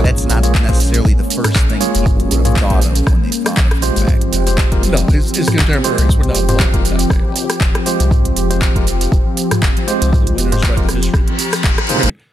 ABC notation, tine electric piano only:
X:1
M:4/4
L:1/16
Q:"Swing 16ths" 1/4=119
K:Fm
V:1 name="Tine electric piano"
[B,FAd]3 [B,FAd]2 [B,FAc] z8 [B,FAd]2- | [B,FAd]3 [B,FAd]2 [B,FAc] z8 [A,FGc]2- | [A,FGc]3 [A,FGc]2 [A,FGB] z8 [A,FGc]2- | [A,FGc]3 [A,FGc]2 [A,FGB] z8 [A,FGc]2- |
[A,FGc]3 [A,FGc]2 [A,FGB] z8 [A,FGc]2- | [A,FGc]3 [A,FGc]2 [A,FGB] z8 [B,EAc]2 |]